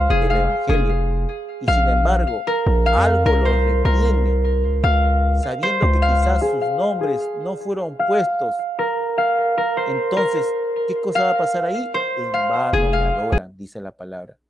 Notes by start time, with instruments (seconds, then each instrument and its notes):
Already playing: harp C5 F5
0.10 808-style bass F1, harp G#4
0.30 harp F5
0.69 808-style bass F1, harp G#4
1.68 808-style bass A#1, harp F5
2.47 harp A#4
2.67 808-style bass A#1
2.86 harp F5
2.96 808-style bass F2
3.26 808-style bass C2, harp A#4
3.45 harp C5
3.85 808-style bass C2, harp A#4
4.64 808-style bass C#2
4.84 808-style bass C#2, harp F5
5.63 harp C5
5.82 808-style bass C#2
6.02 harp F5
6.42 harp G#4
6.61 harp F5
7.01 harp G#4
7.99 harp F5
8.79 harp A#4
9.18 harp F5
9.58 harp A#4
9.77 harp C5
10.17 harp A#4
11.15 harp F5
11.94 harp C5
12.34 harp F5
12.73 808-style bass F1, harp G#4
12.93 harp F5
13.32 808-style bass F1, harp G#4